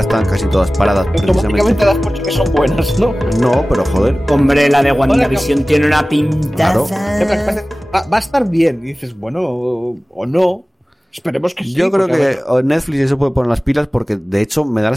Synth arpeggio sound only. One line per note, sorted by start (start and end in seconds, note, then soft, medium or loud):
3.96 4.04 B3 loud
4.39 4.46 B3 medium
4.50 4.54 B3 loud
4.60 4.70 B3 loud
4.82 4.89 D#4 loud
5.25 5.32 B3 loud
5.67 5.75 C#4 medium
5.78 5.83 C#4 loud
5.89 5.99 C#4 loud
6.10 6.18 F#4 loud
6.53 6.61 C#4 loud
6.96 7.04 C#4 medium
7.07 7.11 C#4 loud
7.17 7.28 C#4 loud